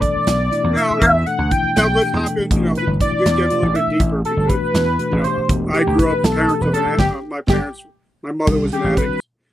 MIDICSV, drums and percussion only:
0, 0, Header, 1, 2, 480
1, 0, Start_track
1, 0, Tempo, 497512
1, 975, Time_signature, 6, 3, 24, 8
1, 8878, End_track
2, 0, Start_track
2, 0, Title_t, "Drums"
2, 20, Note_on_c, 9, 36, 67
2, 22, Note_on_c, 9, 42, 53
2, 116, Note_off_c, 9, 36, 0
2, 119, Note_off_c, 9, 42, 0
2, 259, Note_on_c, 9, 42, 78
2, 263, Note_on_c, 9, 38, 96
2, 356, Note_off_c, 9, 42, 0
2, 359, Note_off_c, 9, 38, 0
2, 507, Note_on_c, 9, 42, 65
2, 603, Note_off_c, 9, 42, 0
2, 743, Note_on_c, 9, 42, 56
2, 839, Note_off_c, 9, 42, 0
2, 980, Note_on_c, 9, 42, 78
2, 981, Note_on_c, 9, 36, 88
2, 1076, Note_off_c, 9, 42, 0
2, 1078, Note_off_c, 9, 36, 0
2, 1220, Note_on_c, 9, 42, 50
2, 1317, Note_off_c, 9, 42, 0
2, 1458, Note_on_c, 9, 42, 53
2, 1460, Note_on_c, 9, 36, 73
2, 1554, Note_off_c, 9, 42, 0
2, 1557, Note_off_c, 9, 36, 0
2, 1701, Note_on_c, 9, 42, 74
2, 1705, Note_on_c, 9, 38, 94
2, 1797, Note_off_c, 9, 42, 0
2, 1801, Note_off_c, 9, 38, 0
2, 1941, Note_on_c, 9, 42, 65
2, 2038, Note_off_c, 9, 42, 0
2, 2182, Note_on_c, 9, 42, 67
2, 2279, Note_off_c, 9, 42, 0
2, 2420, Note_on_c, 9, 36, 93
2, 2421, Note_on_c, 9, 42, 85
2, 2517, Note_off_c, 9, 36, 0
2, 2518, Note_off_c, 9, 42, 0
2, 2656, Note_on_c, 9, 42, 51
2, 2753, Note_off_c, 9, 42, 0
2, 2899, Note_on_c, 9, 36, 72
2, 2900, Note_on_c, 9, 42, 66
2, 2996, Note_off_c, 9, 36, 0
2, 2996, Note_off_c, 9, 42, 0
2, 3141, Note_on_c, 9, 42, 81
2, 3145, Note_on_c, 9, 38, 108
2, 3238, Note_off_c, 9, 42, 0
2, 3242, Note_off_c, 9, 38, 0
2, 3380, Note_on_c, 9, 42, 68
2, 3477, Note_off_c, 9, 42, 0
2, 3618, Note_on_c, 9, 42, 60
2, 3715, Note_off_c, 9, 42, 0
2, 3859, Note_on_c, 9, 36, 93
2, 3859, Note_on_c, 9, 42, 69
2, 3955, Note_off_c, 9, 36, 0
2, 3956, Note_off_c, 9, 42, 0
2, 4100, Note_on_c, 9, 42, 55
2, 4196, Note_off_c, 9, 42, 0
2, 4337, Note_on_c, 9, 36, 75
2, 4337, Note_on_c, 9, 42, 59
2, 4433, Note_off_c, 9, 42, 0
2, 4434, Note_off_c, 9, 36, 0
2, 4578, Note_on_c, 9, 42, 74
2, 4582, Note_on_c, 9, 38, 100
2, 4675, Note_off_c, 9, 42, 0
2, 4679, Note_off_c, 9, 38, 0
2, 4818, Note_on_c, 9, 42, 57
2, 4914, Note_off_c, 9, 42, 0
2, 5058, Note_on_c, 9, 42, 60
2, 5155, Note_off_c, 9, 42, 0
2, 5300, Note_on_c, 9, 36, 105
2, 5302, Note_on_c, 9, 42, 72
2, 5397, Note_off_c, 9, 36, 0
2, 5398, Note_off_c, 9, 42, 0
2, 5542, Note_on_c, 9, 42, 59
2, 5638, Note_off_c, 9, 42, 0
2, 5780, Note_on_c, 9, 36, 76
2, 5781, Note_on_c, 9, 42, 56
2, 5877, Note_off_c, 9, 36, 0
2, 5878, Note_off_c, 9, 42, 0
2, 6021, Note_on_c, 9, 42, 76
2, 6025, Note_on_c, 9, 38, 108
2, 6117, Note_off_c, 9, 42, 0
2, 6121, Note_off_c, 9, 38, 0
2, 6263, Note_on_c, 9, 42, 63
2, 6359, Note_off_c, 9, 42, 0
2, 6503, Note_on_c, 9, 42, 67
2, 6599, Note_off_c, 9, 42, 0
2, 6740, Note_on_c, 9, 36, 80
2, 6745, Note_on_c, 9, 38, 93
2, 6836, Note_off_c, 9, 36, 0
2, 6841, Note_off_c, 9, 38, 0
2, 7219, Note_on_c, 9, 36, 88
2, 7222, Note_on_c, 9, 38, 86
2, 7316, Note_off_c, 9, 36, 0
2, 7319, Note_off_c, 9, 38, 0
2, 8172, Note_on_c, 9, 49, 90
2, 8176, Note_on_c, 9, 36, 106
2, 8268, Note_off_c, 9, 49, 0
2, 8273, Note_off_c, 9, 36, 0
2, 8413, Note_on_c, 9, 42, 53
2, 8510, Note_off_c, 9, 42, 0
2, 8655, Note_on_c, 9, 36, 78
2, 8655, Note_on_c, 9, 42, 51
2, 8752, Note_off_c, 9, 36, 0
2, 8752, Note_off_c, 9, 42, 0
2, 8878, End_track
0, 0, End_of_file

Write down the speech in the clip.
now now let's hop in. You know, to get, get a little bit deeper because you know I grew up parents of an uh, my parents. My mother was an addict,